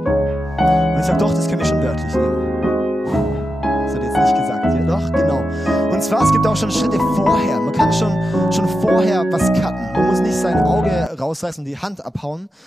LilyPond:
<<
  \new Staff \with { instrumentName = "Grand piano" } { \time 3/4 \key cis \minor \tempo 4 = 115 cis''4 fis''4 e''4 | dis''4 bis'4 dis''4 | e''4 gis''4 fis''4 | e''4 cis''4 dis''8 e''8 |
\key e \major cis'''4. b''8 b''4 | a''2 cis''4 | dis''4 gis''4 fis''8 e''8 | }
  \new Staff \with { instrumentName = "Grand piano" } { \time 3/4 \key cis \minor cis,4 <e gis cis'>4 <e gis cis'>4 | dis,4 <gis bis fis'>4 <gis bis fis'>4 | cis,4 <gis cis' e'>4 <gis cis' e'>4 | e,4 <gis cis' e'>4 <gis cis' e'>4 |
\key e \major gis,,4 <gis b e'>4 <gis b e'>4 | a,,4 <fis cis' fis'>4 <fis cis' fis'>4 | b,,4 <fis b fis'>4 <cis, e a a'>4 | }
>>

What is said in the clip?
Und ich sage, doch, das können wir schon wörtlich nehmen. Das hat er jetzt nicht gesagt, ja? Doch, genau. Und zwar, es gibt auch schon Schritte vorher. Man kann schon, schon vorher was cutten. Man muss nicht sein Auge rausreißen und die Hand abhauen.